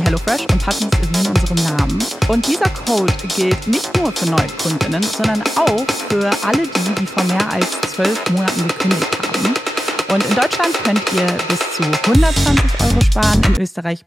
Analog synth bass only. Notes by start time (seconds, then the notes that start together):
0.28 A1
0.38 A1
0.71 F#1
0.82 F#1
1.14 F#2
1.25 F#2
1.57 F#1
1.68 F#1
2.00 F#1
2.11 E1
2.43 F#1
2.54 F#1
2.87 F#1
2.97 F#1
3.30 F#1
3.41 F#1
3.73 A1
3.84 A1
4.16 F#1
4.27 F#1
4.59 F#1
4.70 F#1
5.02 F#1
5.13 F#1
5.46 F#1
5.56 E1
5.89 F#1
6.00 F#1
6.32 F#1
6.43 F#1
6.75 F#1
6.86 F#1
7.18 A1
7.29 A1
7.61 F#1
7.72 F#1
8.05 F#2
8.15 F#2
8.48 F#1
8.59 F#1
8.91 F#1
9.02 E1
9.34 F#1
9.45 F#1
9.88 F#1
10.20 F#1
10.31 F#1
10.64 A1
10.74 A1
11.07 F#1
11.18 F#1
11.50 F#1
12.36 F#1
12.47 E1
12.79 F#1
12.90 F#1
13.23 F#1
13.33 F#1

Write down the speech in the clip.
HelloFresh und Puppies wie in unserem Namen. Und dieser Code gilt nicht nur für Neukundinnen, sondern auch für alle die, die vor mehr als zwölf Monaten gekündigt haben. Und in Deutschland könnt ihr bis zu 120 Euro sparen, in Österreich